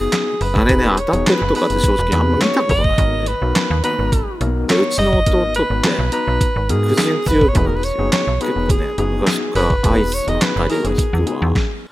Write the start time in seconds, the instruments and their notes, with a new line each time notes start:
Already playing: tine electric piano B3 D#4 F#4 G#4, alto saxophone G#4
0.12 snare, clap, closed hi-hat
0.41 fm bass F#1, alto saxophone B4, open hi-hat
0.56 kick
0.69 fm bass E1, tine electric piano B3 D#4 F#4 G#4, kick, closed hi-hat
0.97 alto saxophone C#5, closed hi-hat
1.13 fm bass E1, tine electric piano B3 D#4 F#4 G#4, closed hi-hat
1.27 alto saxophone B4, snare, clap, closed hi-hat
1.42 fm bass F#1
1.55 tine electric piano B3 D#4 F#4 G#4, alto saxophone B4, open hi-hat
1.70 fm bass F#1, closed hi-hat
1.84 kick, closed hi-hat
1.99 fm bass E1
2.12 fm bass E2, tine electric piano B3 D#4 F#4 G#4, closed hi-hat
2.41 alto saxophone C#5, snare, clap, closed hi-hat
2.69 fm bass F#1, alto saxophone D#5, kick, open hi-hat
2.84 kick
2.98 fm bass G#1, tine electric piano B3 D#4 F#4 A#4, kick, closed hi-hat
3.26 alto saxophone B4, closed hi-hat
3.41 fm bass B1, tine electric piano B3 D#4 F#4 A#4
3.55 snare, clap, closed hi-hat
3.70 fm bass D#2
3.83 tine electric piano B3 D#4 F#4 A#5, alto saxophone B4, closed hi-hat
3.99 fm bass G#1
4.12 kick, closed hi-hat
4.40 fm bass B1, tine electric piano A#3 D#4 F#4 A#4, closed hi-hat
4.47 tine electric piano B3
4.69 alto saxophone C#5, snare, clap, closed hi-hat
4.98 fm bass F#1, alto saxophone D#5, open hi-hat
5.13 kick
5.26 fm bass G#1, tine electric piano B3 D#4 F#4 A#4, kick, closed hi-hat
5.55 alto saxophone B4, closed hi-hat
5.70 fm bass G#1, tine electric piano B3 D#4 F#4 B4
5.84 snare, clap, closed hi-hat
5.99 fm bass B1
6.12 tine electric piano B3 D#4 F#4 A#5, alto saxophone B4, closed hi-hat
6.28 fm bass B1
6.41 kick, closed hi-hat
6.56 fm bass G#1
6.69 fm bass G#2, tine electric piano B3 D#4 F#4 A#4, alto saxophone G#4, closed hi-hat
6.98 snare, clap, closed hi-hat
7.26 fm bass F#1, alto saxophone B4, kick, open hi-hat
7.41 kick
7.49 alto saxophone C#5
7.55 fm bass E1, tine electric piano B3 D#4 F#4 G#4, alto saxophone B4, kick, closed hi-hat
7.67 alto saxophone A#4
7.76 alto saxophone B4
7.83 alto saxophone C#5, closed hi-hat
7.98 fm bass F#1, tine electric piano B3 D#4 F#4 G#4
8.12 alto saxophone C#5, snare, clap, closed hi-hat
8.27 fm bass B1
8.41 tine electric piano B3 D#4 F#4 G#4, alto saxophone B4, closed hi-hat
8.56 fm bass E1
8.69 alto saxophone G#4, kick, closed hi-hat
8.98 fm bass F#1, tine electric piano B3 D#4 F#4 G#4, alto saxophone G#4, closed hi-hat
9.27 snare, clap, closed hi-hat
9.55 fm bass F#1, alto saxophone B4, open hi-hat
9.70 kick
9.83 fm bass E1, tine electric piano B3 D#4 F#4 G#4, kick, closed hi-hat
10.12 alto saxophone C#5, closed hi-hat
10.27 fm bass E1, tine electric piano B3 D#4 F#4 G#4, alto saxophone D#5, closed hi-hat
10.41 alto saxophone B4, snare, clap, closed hi-hat
10.56 fm bass F#1
10.69 tine electric piano B3 D#4 F#4 G#4, alto saxophone A#4, open hi-hat
10.85 fm bass F#1, alto saxophone G#4, closed hi-hat
10.98 kick, closed hi-hat
11.13 fm bass E2
11.26 tine electric piano B3 D#4 F#4 G#4, closed hi-hat
11.42 fm bass E2
11.55 kick, snare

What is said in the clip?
あれね当たってるとかって正直あんま見たことないのね。うん、でうちの弟ってくじに強い方なんですよ。結構ね昔からアイスの当たりは引くわ。